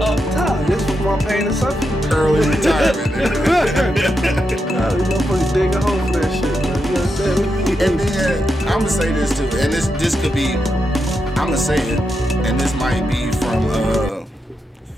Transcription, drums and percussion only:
0.02 claves
0.06 closed hi-hat, claves
0.12 claves
0.18 kick, snare, high tom
0.38 closed hi-hat
0.47 closed hi-hat
0.68 kick
0.79 closed hi-hat, high tom
0.88 snare, closed hi-hat
1.20 kick, closed hi-hat, claves
1.29 closed hi-hat
1.41 claves
1.50 high tom
1.61 kick, closed hi-hat
1.70 closed hi-hat
1.82 snare, claves
2.03 closed hi-hat
2.12 kick, closed hi-hat
2.44 closed hi-hat
2.53 kick, snare, closed hi-hat
2.64 claves
2.85 closed hi-hat, claves
2.94 closed hi-hat
3.05 kick, claves
3.26 closed hi-hat, claves
3.35 closed hi-hat
3.46 kick, snare, high tom
3.49 high tom
3.52 high tom
3.67 closed hi-hat, claves
3.76 closed hi-hat
3.96 kick
4.08 closed hi-hat, high tom
4.17 snare, closed hi-hat
4.38 kick
4.49 closed hi-hat, claves
4.58 closed hi-hat
4.70 claves
4.79 high tom
4.83 high tom
4.86 high tom
4.90 kick, closed hi-hat, high tom
4.92 high tom
4.96 closed hi-hat, high tom
5.05 closed hi-hat
5.11 closed hi-hat, claves
5.15 closed hi-hat
5.20 snare
5.31 kick, closed hi-hat
5.34 closed hi-hat
5.36 closed hi-hat
5.38 closed hi-hat
5.40 closed hi-hat
5.43 closed hi-hat
5.46 closed hi-hat
5.49 closed hi-hat
5.72 closed hi-hat
5.81 kick, closed hi-hat
5.87 snare
5.93 claves
6.08 claves
6.14 closed hi-hat
6.23 kick, snare, closed hi-hat
6.34 high tom, claves
6.43 snare
6.55 closed hi-hat, claves
6.61 snare, closed hi-hat, claves
6.64 claves
6.68 claves
6.75 kick, snare, high tom
6.84 snare
6.96 snare, closed hi-hat, claves
6.98 closed hi-hat
7.00 closed hi-hat
7.02 kick, closed hi-hat, crash
7.16 closed hi-hat
7.37 closed hi-hat, high tom
7.66 snare, closed hi-hat
7.87 kick, closed hi-hat
8.03 kick
8.08 closed hi-hat, high tom
8.13 closed hi-hat
8.19 closed hi-hat
8.24 closed hi-hat
8.28 claves
8.49 snare
8.60 closed hi-hat, claves
8.69 kick
8.81 closed hi-hat
9.01 closed hi-hat, claves
9.31 snare, closed hi-hat
9.51 closed hi-hat
9.63 kick, claves
9.72 closed hi-hat
9.83 kick
10.04 kick, closed hi-hat, high tom
10.13 snare
10.24 kick, closed hi-hat, claves
10.33 kick
10.45 closed hi-hat
10.66 closed hi-hat, high tom
10.95 snare, closed hi-hat
10.98 closed hi-hat
11.01 closed hi-hat
11.04 closed hi-hat
11.07 closed hi-hat
11.09 closed hi-hat
11.11 closed hi-hat
11.13 closed hi-hat
11.16 kick, closed hi-hat
11.36 kick, closed hi-hat, high tom
11.48 claves
11.77 snare
11.89 claves
11.91 claves
11.93 claves
11.96 kick, claves
12.09 closed hi-hat
12.12 closed hi-hat
12.14 closed hi-hat
12.16 closed hi-hat
12.19 closed hi-hat
12.21 closed hi-hat
12.24 closed hi-hat
12.27 closed hi-hat
12.30 closed hi-hat, claves
12.60 closed hi-hat
12.65 snare
12.80 closed hi-hat
12.92 kick
13.12 kick
13.33 kick, closed hi-hat, high tom
13.42 snare
13.53 kick, claves
13.55 kick
13.58 kick
13.60 kick
13.62 kick
13.65 kick
13.68 kick
13.71 kick, closed hi-hat
13.94 closed hi-hat, high tom

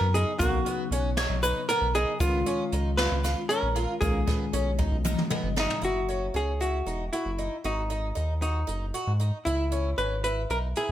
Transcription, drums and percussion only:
0.15 closed hi-hat
0.40 kick, closed hi-hat, shaker
0.66 closed hi-hat
0.92 closed hi-hat
1.17 snare, closed hi-hat
1.43 closed hi-hat, shaker
1.69 closed hi-hat, shaker
1.94 closed hi-hat
2.20 kick, closed hi-hat, shaker
2.46 closed hi-hat
2.72 closed hi-hat
2.98 snare, closed hi-hat
3.24 snare, closed hi-hat, shaker
3.50 closed hi-hat, shaker
3.76 closed hi-hat
4.02 kick, closed hi-hat, shaker
4.28 kick, snare, closed hi-hat
4.53 closed hi-hat, shaker
4.79 kick
5.05 mid tom, shaker
5.18 mid tom
5.31 mid tom
5.57 snare, shaker
5.70 floor tom
5.83 closed hi-hat
6.09 closed hi-hat
6.36 closed hi-hat
6.62 closed hi-hat
6.87 closed hi-hat
7.12 closed hi-hat
7.38 closed hi-hat
7.64 closed hi-hat
7.90 closed hi-hat
8.16 closed hi-hat
8.42 closed hi-hat
8.68 closed hi-hat
8.94 closed hi-hat
9.20 closed hi-hat
9.46 closed hi-hat
9.71 closed hi-hat
9.98 closed hi-hat
10.24 closed hi-hat
10.50 closed hi-hat
10.75 closed hi-hat

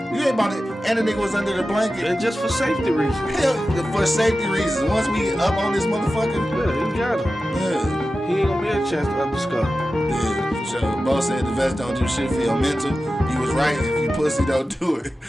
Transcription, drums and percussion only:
2.49 bodhran
2.65 bodhran
2.79 bodhran
3.09 bodhran
3.25 bodhran
3.38 bodhran
3.68 bodhran
3.85 bodhran
3.98 bodhran
4.28 bodhran
4.45 bodhran
4.58 bodhran
4.88 bodhran
5.05 bodhran
5.18 bodhran
5.48 bodhran
5.64 bodhran
5.78 bodhran
6.07 bodhran
6.23 bodhran
6.30 bodhran
6.37 bodhran
6.53 bodhran
6.65 bodhran
6.82 bodhran
6.95 bodhran
7.12 bodhran
7.25 bodhran
7.41 bodhran
7.54 bodhran
7.84 bodhran
8.00 bodhran
8.14 bodhran
8.44 bodhran
8.60 bodhran
8.73 bodhran
9.03 bodhran
9.20 bodhran
9.32 bodhran
9.63 bodhran
9.80 bodhran
9.93 bodhran
10.23 bodhran
10.39 bodhran
10.52 bodhran
10.82 bodhran
10.98 bodhran
11.12 bodhran
11.28 bodhran
11.42 bodhran
11.58 bodhran
11.71 bodhran
11.88 bodhran
12.01 bodhran
12.18 bodhran
12.31 bodhran
12.60 bodhran
12.77 bodhran
12.90 bodhran
13.20 bodhran
13.36 bodhran
13.50 bodhran
13.80 bodhran
13.96 bodhran
14.10 bodhran
14.39 bodhran
14.55 bodhran

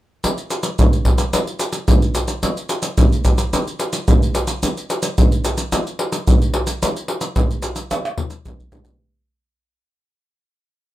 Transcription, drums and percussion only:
0.24 pandeiro, maracas, surdo
0.38 pandeiro, maracas
0.50 pandeiro, maracas
0.63 pandeiro, maracas
0.79 pandeiro, maracas, surdo
0.93 pandeiro, maracas
1.05 pandeiro, surdo
1.18 pandeiro, maracas
1.33 pandeiro, maracas, surdo
1.47 pandeiro, maracas
1.59 pandeiro, maracas
1.72 pandeiro, maracas
1.88 pandeiro, maracas, surdo
2.02 pandeiro, maracas
2.15 pandeiro, maracas
2.28 pandeiro, maracas
2.43 pandeiro, maracas, surdo
2.57 pandeiro, maracas
2.69 pandeiro, maracas
2.82 pandeiro, maracas
2.98 pandeiro, maracas, surdo
3.12 pandeiro, maracas
3.25 pandeiro, maracas, surdo
3.38 pandeiro, maracas
3.53 pandeiro, maracas, surdo
3.68 pandeiro, maracas
3.79 pandeiro, maracas
3.93 pandeiro, maracas
4.08 pandeiro, maracas, surdo
4.23 pandeiro, maracas
4.35 pandeiro, maracas
4.47 pandeiro, maracas
4.63 pandeiro, maracas, surdo
4.77 pandeiro, maracas
4.90 pandeiro, maracas
5.03 pandeiro, maracas
5.18 pandeiro, maracas, surdo
5.32 pandeiro, maracas
5.45 pandeiro, maracas
5.58 pandeiro, maracas
5.72 pandeiro, maracas, surdo
5.87 pandeiro, maracas
5.99 pandeiro
6.12 pandeiro, maracas
6.28 pandeiro, maracas, surdo
6.42 pandeiro, maracas
6.54 pandeiro
6.67 pandeiro, maracas
6.83 pandeiro, maracas, surdo
6.96 pandeiro, maracas
7.08 pandeiro
7.21 pandeiro, maracas
7.36 pandeiro, maracas, surdo
7.51 pandeiro, maracas
7.62 pandeiro, maracas
7.76 pandeiro, maracas
7.91 pandeiro, tamborim, maracas, surdo
8.05 pandeiro, tamborim, maracas
8.18 surdo, pandeiro
8.30 pandeiro, maracas
8.46 pandeiro, maracas, surdo
8.60 pandeiro, maracas, surdo
8.72 pandeiro, maracas, surdo
8.85 pandeiro, maracas, surdo

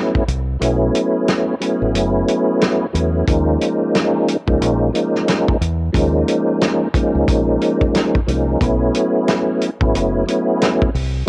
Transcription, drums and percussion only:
0.15 kick
0.28 closed hi-hat
0.61 closed hi-hat
0.95 closed hi-hat
1.28 snare, closed hi-hat
1.62 closed hi-hat
1.95 closed hi-hat
2.28 closed hi-hat
2.61 snare, closed hi-hat
2.95 closed hi-hat
3.28 kick, closed hi-hat
3.61 closed hi-hat
3.95 snare, closed hi-hat
4.28 closed hi-hat
4.47 kick
4.62 closed hi-hat
4.95 closed hi-hat
5.15 snare
5.28 snare, closed hi-hat
5.48 kick
5.61 closed hi-hat
5.94 kick, closed hi-hat
6.28 closed hi-hat
6.61 snare, closed hi-hat
6.94 kick, closed hi-hat
7.28 kick, closed hi-hat
7.62 closed hi-hat
7.81 kick
7.95 snare, closed hi-hat
8.15 kick
8.28 closed hi-hat
8.61 kick, closed hi-hat
8.95 closed hi-hat
9.28 snare, closed hi-hat
9.61 closed hi-hat
9.81 kick
9.95 closed hi-hat
10.28 closed hi-hat
10.61 snare, closed hi-hat
10.82 kick
10.95 open hi-hat

